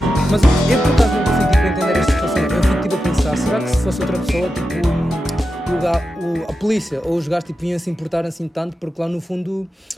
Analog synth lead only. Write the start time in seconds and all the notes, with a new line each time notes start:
Already playing: A#5
0.99 F#5
1.54 G#5
1.82 E5
2.36 D5
5.41 F#5
5.95 G#5
6.50 A5
6.77 B5